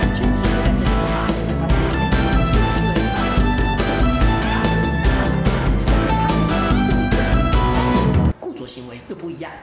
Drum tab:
HH |x-x-x-x-x-x-x-x-|x-x-x-x-x-x-x-x-|x-x-x-x-x-x-x-x-|x-x-x-x-x-x-x-x-|
SD |----o--o----o---|----o--o----o---|----o--o----o---|----o--o----o---|
T1 |----------------|----------------|----------------|----------------|
T2 |----------------|----------------|----------------|----------------|
FT |----------------|----------------|----------------|----------------|
BD |o-o-o-o-o-------|o---o-o-o-------|o-o-o-o-o-------|o---o-o-o-------|

HH |x-x-x-x-x-x-----|
SD |----o-------o---|
T1 |-------------o--|
T2 |--------------o-|
FT |---------------o|
BD |o-o-o-o-o-------|